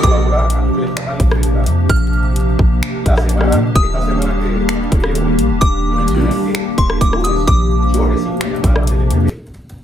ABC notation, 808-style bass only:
X:1
M:4/4
L:1/16
Q:1/4=129
K:Bb
V:1 name="808-style bass" clef=bass
B,,,6 z4 B,,,4 F,,2 | B,,,6 B,,,2 z2 B,,,4 B,,2 | E,,,8- E,,,2 E,,,4 B,,, E,,, | E,,,4 B,,,2 z4 E,,,2 E,,,4 |
B,,,6 z4 B,,,4 F,,2 |]